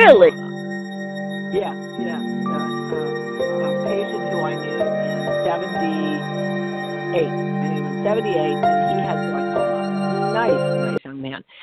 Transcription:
Already playing: D3 G3 F4 G5 A#6
1.99 A#3
2.46 D6
2.92 A#4
3.39 C5
3.86 D5
4.80 D#5
5.27 D5
5.75 G5
8.61 F5 F6
9.56 D5
10.48 C5

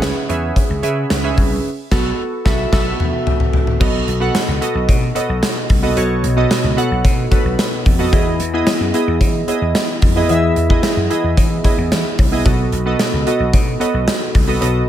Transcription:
Already playing: C#3 C#4 G#4 B4 E5 F#5
0.02 snare, closed hi-hat, cowbell
0.29 E2 C#4 G#4 B4 E5, closed hi-hat
0.56 kick, closed hi-hat, cowbell
0.70 C#2
0.83 C#3 C#4 G#4 B4 E5, closed hi-hat
1.10 C#2, snare, closed hi-hat, cowbell
1.24 C#4 G#4 B4 E5
1.37 C2, kick, open hi-hat
1.91 B1 B3 F#4 A4, kick, snare, crash
2.45 B1 B3 F#4 A4 E5, kick, snare
2.72 B1 B3 F#4 A4 E5, kick, snare, crash
3.00 mid tom
3.27 floor tom
3.40 floor tom
3.53 floor tom
3.67 floor tom
3.80 B1 B2 B3 F#4 A4 D#5, kick, crash, cowbell
4.08 B1, closed hi-hat
4.20 B3 F#4 A4 F#5
4.35 snare, closed hi-hat, tambourine, cowbell
4.48 C#2
4.61 B3 F#4 A4 D#5, closed hi-hat
4.75 B1
4.89 B2, kick, closed hi-hat, cowbell
5.15 B3 F#4 A4 D#5, closed hi-hat, cowbell
5.29 B1
5.43 snare, closed hi-hat, tambourine, cowbell
5.69 C2, kick, open hi-hat
5.83 B3 F#4 A4 D#5
5.96 B1 B2 B3 F#4 A4 C#5, closed hi-hat, cowbell
6.23 B1, closed hi-hat
6.37 B3 F#4 A4 D#5
6.51 snare, closed hi-hat, tambourine, cowbell
6.64 C#2
6.77 B3 F#4 A4 F#5, closed hi-hat
6.91 B1
7.04 B2, kick, closed hi-hat, cowbell
7.31 B3 F#4 A4 B4, kick, closed hi-hat, cowbell
7.45 B1
7.59 snare, closed hi-hat, tambourine, cowbell
7.86 F2, kick, open hi-hat
7.99 B3 F#4 A4 D#5
8.12 E2 E3 B3 E4 G#4 D#5, kick, closed hi-hat, cowbell
8.40 E2, closed hi-hat
8.54 B3 E4 G#4 D#5
8.67 snare, closed hi-hat, tambourine, cowbell
8.80 F#2
8.94 B3 E4 G#4 D#5, closed hi-hat
9.07 E2
9.21 E3, kick, closed hi-hat, cowbell
9.48 B3 E4 G#4 D#5, closed hi-hat, cowbell
9.61 E2
9.75 snare, closed hi-hat, tambourine, cowbell
10.02 F2, kick, open hi-hat
10.16 B3 E4 G#4 D#5
10.29 E2 E3 B3 E4 G#4 E5, closed hi-hat, cowbell
10.56 E2, closed hi-hat
10.70 B3 E4 G#4 D#5, kick
10.83 snare, closed hi-hat, tambourine, cowbell
10.96 F#2
11.10 B3 E4 G#4 D#5, closed hi-hat
11.24 E2
11.37 E3, kick, closed hi-hat, cowbell
11.64 B3 E4 G#4 D#5, kick, closed hi-hat, cowbell
11.78 E2
11.92 E2, snare, closed hi-hat, tambourine, cowbell
12.19 C2, kick, open hi-hat, cowbell
12.32 B3 E4 G#4 D#5
12.45 B1 B2 B3 F#4 A4 D#5, kick, closed hi-hat, cowbell
12.72 B1, closed hi-hat
12.86 B3 F#4 A4 D#5
12.99 snare, closed hi-hat, tambourine, cowbell
13.13 C#2
13.26 B3 F#4 A4 D#5, closed hi-hat
13.40 B1
13.53 B2, kick, closed hi-hat, cowbell
13.80 B3 F#4 A4 D#5, closed hi-hat, cowbell
13.94 B1
14.08 snare, closed hi-hat, tambourine, cowbell
14.35 C2, kick, open hi-hat
14.47 B3 F#4 A4 D#5
14.61 B1 B2 B3 F#4 A4 D#5, closed hi-hat, cowbell

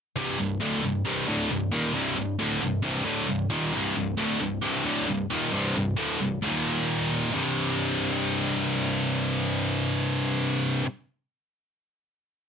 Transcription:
0.16 C2 G2 C3
0.39 C2 G2
0.60 D2 A2 D3
0.83 C2 G2
1.05 C2 G2 C3
1.27 D2 A2 D3
1.51 C2 G2
1.72 D#2 A#2 D#3
1.94 C2 G2 C3
2.16 C2 G2
2.39 D2 A2 D3
2.61 C2 G2
2.83 C2 G2 C3
3.05 D2 A2 D3
3.28 C2 G2
3.50 D#2 A#2 D#3
3.73 C2 G2 C3
3.96 C2 G2
4.18 D2 A2 D3
4.40 C2 G2
4.62 C2 G2 C3
4.85 D2 A2 D3
5.08 C2 G2
5.30 D#2 A#2 D#3
5.52 C2 G2 C3
5.75 C2 G2
5.97 D2 A2 D3
6.21 C2 G2
6.42 D#2 A#2 D#3
7.32 C2 G2
7.36 C3

